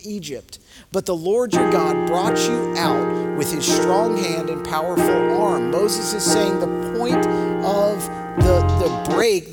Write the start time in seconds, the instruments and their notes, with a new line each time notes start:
1.53 felt piano F3 D#4 G4
1.58 felt piano G#4
2.24 felt piano F3 D#4 G4
2.29 felt piano A#4
2.82 felt piano F3 D#4 G4
2.87 felt piano G#4
3.67 felt piano F3 D#4 G4
3.72 felt piano A4
3.78 felt piano A#4
4.96 felt piano F3 D#4 G4
5.01 felt piano G#4
5.08 felt piano A#4
6.26 felt piano F3 D#4 G4
6.31 felt piano A#4
7.10 felt piano F3 D#4 G4
7.15 felt piano G#4
8.37 felt piano F3 D#4 G4, kick, closed hi-hat
8.42 fingered electric bass F1, clean electric guitar F4, felt piano G#4
8.69 closed hi-hat
8.86 closed hi-hat
9.08 felt piano F3 D#4 G4, closed hi-hat
9.13 felt piano A#4